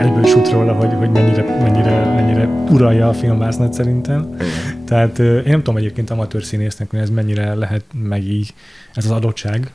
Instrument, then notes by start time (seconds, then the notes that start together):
nylon-string guitar
Already playing: E3 B3 D#4 G#4
0.24 D#4 F#4
0.51 C#4
0.83 B3
1.15 D#4 A4
1.48 B3
1.61 E2
1.75 B2
1.84 D#4
1.89 G#3
2.05 B3
2.18 E4